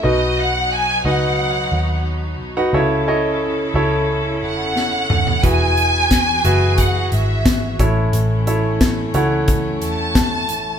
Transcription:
<<
  \new Staff \with { instrumentName = "Violin section" } { \time 4/4 \key a \lydian \tempo 4 = 89 dis''8 fis''8 gis''8 fis''4. r4 | r2 r8 fis''4. | gis''2 fis''8 e''4 r8 | r2 r8 a''4. | }
  \new Staff \with { instrumentName = "Grand piano" } { \time 4/4 \key a \lydian <dis' fis' b' dis''>4 r8 <dis' fis' b' dis''>4. r8. <dis' fis' b' fis''>16 | <e' a' cis'' e''>16 r16 <e' a' cis'' dis''>8. r16 <e' a' cis'' e''>4. r4 | <fis' gis' b' e''>4 r8 <fis' gis' b' e''>4. r8 <e' a' cis'' e''>8~ | <e' a' cis'' e''>16 r16 <e' a' cis'' e''>8. r16 <e' a' cis'' fis''>4. r4 | }
  \new Staff \with { instrumentName = "Grand piano" } { \clef bass \time 4/4 \key a \lydian b,4. r2 r8 | cis4. r2 r8 | e4. r2 a,8~ | a,4 r2. | }
  \new Staff \with { instrumentName = "String section" } { \time 4/4 \key a \lydian << { <fis b dis'>1 | <cis' e' a'>1 | <b fis' gis'>2.~ <b fis' gis'>8 <a cis'>8~ | <a cis'>1 | } \\ { r1 | cis1 | e1~ | e1 | } >> }
  \new Staff \with { instrumentName = "Picked electric bass" } { \clef bass \time 4/4 \key a \lydian b,,4. cis,4 dis,4 b,,8 | cis,4. cis,4 e,,4 dis,8 | e,,4. fis,,4 gis,,4 a,,8 | a,,4. cis,4 e,4 a,,8 | }
  \new DrumStaff \with { instrumentName = "Drums" } \drummode { \time 4/4 r4 r4 r4 r4 | r4 r4 r4 sn8 toml16 tomfh16 | <hh bd>8 hh8 <hh bd sn>8 hh8 <hh bd>8 hh8 <hh bd sn>8 <hh bd>8 | hh8 hh8 <hh bd sn>8 hh8 <hh bd>8 hh8 <hh bd sn>8 hh8 | }
>>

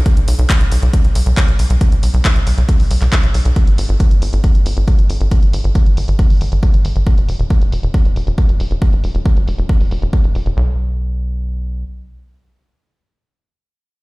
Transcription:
<<
  \new Staff \with { instrumentName = "Analog synth bass" } { \clef bass \time 4/4 \key e \dorian \tempo 4 = 137 r16 b,,16 b,,16 b,,16 r16 b,,16 b,,16 b,,16 r16 b,,16 b,,16 b,,16 r16 b,,16 b,,16 b,,16 | r16 b,,16 b,,16 b,,16 r16 b,,16 b,,16 b,,16 r16 b,,16 b,,16 b,,16 r16 b,,16 b,,16 b,,16 | r16 g,,16 g,,16 g,,16 r16 g,,16 g,,16 g,,16 r16 g,,16 g,,16 g,,16 r16 g,,16 g,,16 g,,16 | r16 g,,16 g,,16 g,,16 r16 g,,16 g,,16 g,,16 r16 g,,16 g,,16 g,,16 r16 g,,16 g,,16 g,,16 |
r16 e,,16 e,,16 e,,16 r16 e,,16 e,,16 e,,16 r16 e,,16 e,,16 e,,16 r16 e,,16 e,,16 e,,16 | r16 e,,16 e,,16 e,,16 r16 e,,16 e,,16 e,,16 r16 e,,16 e,,16 e,,16 r16 e,,16 e,,16 e,,16 | b,,2. r4 | r1 | }
  \new DrumStaff \with { instrumentName = "Drums" } \drummode { \time 4/4 <hh bd>16 hh16 hho16 hh16 <hc hh bd>16 hh16 hho16 hh16 <hh bd>16 hh16 hho16 hh16 <hc hh bd>16 hh16 hho16 hh16 | <hh bd>16 hh16 hho16 hh16 <hc hh bd>16 hh16 hho16 hh16 <hh bd>16 hho16 hho16 <hc hh>16 <hc hh bd>16 hh16 hho16 hh16 | <hh bd>16 hh16 hho16 hh16 <hh bd>16 hh16 hho16 hh16 <hh bd>16 hh16 hho16 hh16 <hh bd>16 hh16 hho16 hh16 | <hh bd>16 hh16 hho16 hh16 <hh bd>16 hh16 hho16 hh16 <hh bd>16 hho16 hho16 hh16 <hh bd>16 hh16 hho16 hh16 |
<hh bd>16 hh16 hho16 hh16 <hh bd>16 hh16 hho16 hh16 <hh bd>16 hh16 hho16 hh16 <hh bd>16 hh16 hho16 hh16 | <hh bd>16 hh16 hho16 hh16 <hh bd>16 hh16 hho16 hh16 <hh bd>16 hho16 hho16 hh16 <hh bd>16 hh16 hho16 hh16 | r4 r4 r4 r4 | r4 r4 r4 r4 | }
>>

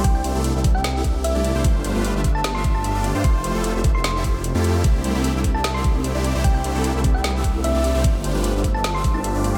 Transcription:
<<
  \new Staff \with { instrumentName = "Synth pluck" } { \time 4/4 \key c \major \tempo 4 = 150 g''16 g''16 r4 r16 g''16 r4 e''8. r16 | r4. r16 a''16 r16 c'''16 r16 a''16 r4 | c'''16 r4. c'''16 c'''16 r4. r16 | r4. r16 a''16 r16 c'''16 r4. |
g''16 g''16 r4 r16 g''16 r4 e''8. r16 | r4. r16 a''16 r16 c'''16 r16 a''16 r4 | }
  \new Staff \with { instrumentName = "Supersaw synth" } { \time 4/4 \key c \major <a d' e' g' c''>8 <a d' e' g' c''>16 <a d' e' g' a'>8 <a d' e' g' e''>4~ <a d' e' g' e''>16 <a d' e' g' e''>8. <a d' e' g' d''>8 <a d' e' g' c''>16 | <a d' f' g' c''>8 <a d' f' g' c''>16 <a d' f' g' b'>8 <a d' f' g' e''>4~ <a d' f' g' e''>16 <a d' f' g' e''>8. <a d' f' g' d''>8 <a d' f' g' c''>16 | <a e' f' g' c''>8 <a e' f' g' c''>16 <a e' f' g' a'>8 <a e' f' g' e''>4~ <a e' f' g' e''>16 <a e' f' g' c''>8 r16 <a e' f' g' a'>8. | <a d' e' g' c''>8 <a d' e' g' c''>16 <a d' e' g' a'>8 <a d' e' g' e''>4~ <a d' e' g' e''>16 <a d' e' g' e''>8. <a d' e' g' d''>8 <a d' e' g' c''>16 |
<a d' e' g' c''>8 <a d' e' g' c''>16 <a d' e' g' a'>8 <a d' e' g' e''>4~ <a d' e' g' e''>16 <a d' e' g' e''>8. <a d' e' g' d''>8 <a d' e' g' c''>16 | <a d' f' g' c''>8 <a d' f' g' c''>16 <a d' f' g' b'>8 <a d' f' g' e''>4~ <a d' f' g' e''>16 <a d' f' g' e''>8. <a d' f' g' d''>8 <a d' f' g' c''>16 | }
  \new Staff \with { instrumentName = "Felt piano" } { \time 4/4 \key c \major r1 | r1 | r1 | r8. <c c' d' e' a'>4.~ <c c' d' e' a'>16 r16 <c c' d' e' a'>4~ <c c' d' e' a'>16~ |
<c c' d' e' a'>8. <c c' d' e' a'>4.~ <c c' d' e' a'>16 r16 <c c' d' e' a'>4~ <c c' d' e' a'>16 | r8. <g d' f' a' c''>4.~ <g d' f' a' c''>16 r16 <g d' f' a' c''>4~ <g d' f' a' c''>16 | }
  \new Staff \with { instrumentName = "Detuned saw bass" } { \clef bass \time 4/4 \key c \major c,8 c,16 c,8 c,4~ c,16 c,8. c,8 c,16 | g,,8 g,,16 g,,8 g,,4~ g,,16 g,,8. g,,8 g,16 | f,,8 f,,16 f,,8 f,,4~ f,,16 f,,8. f,8. | c,8 c,16 c,8 c,4~ c,16 c,8. c,8 c,16 |
c,8 c,16 c,8 c,4~ c,16 c,8. c,8 c,16 | g,,8 g,,16 g,,8 g,,4~ g,,16 g,,8. g,,8 g,16 | }
  \new DrumStaff \with { instrumentName = "Drums" } \drummode { \time 4/4 <hh bd>8 hh8 hh8 <hh bd>8 <hh sn>8 <hh bd>8 hh8 hh8 | <hh bd>8 hh8 hh8 <hh bd>8 <hh sn>8 <hh bd>8 hh8 hh8 | <hh bd>8 hh8 hh8 <hh bd>8 <hh sn>8 <hh bd>8 hh8 hh8 | <hh bd>8 hh8 hh8 <hh bd>8 <hh sn>8 <hh bd>8 hh8 hh8 |
<hh bd>8 hh8 hh8 <hh bd>8 <hh sn>8 <hh bd>8 hh8 hh8 | <hh bd>8 hh8 hh8 <hh bd>8 <hh sn>8 <hh bd>8 hh8 hh8 | }
>>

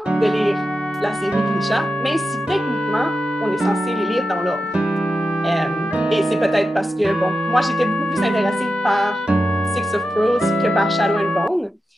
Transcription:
<<
  \new Staff \with { instrumentName = "Oboe" } { \time 6/8 \key d \major \tempo 4. = 53 fis'4. cis''4. | b'4. a'4. | g'4. dis''4 r8 | cis''4. b'4. |
cis''4 d''8 e''4 cis''8 | }
  \new Staff \with { instrumentName = "Nylon-string guitar" } { \clef bass \time 6/8 \key d \major <d fis a>4. <cis g a>4. | d4. <fis d'>4. | <e g d'>4. <dis a b>4. | e4. <g b>4. |
<fis, a d'>4. <e g cis'>4. | }
>>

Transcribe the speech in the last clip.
de lire la série Grisha, même si techniquement, on est censé les lire dans l'ordre. Euh, et c'est peut-être parce que, bon, moi, j'étais beaucoup plus intéressée par Six of Crows que par Shadow and Bone.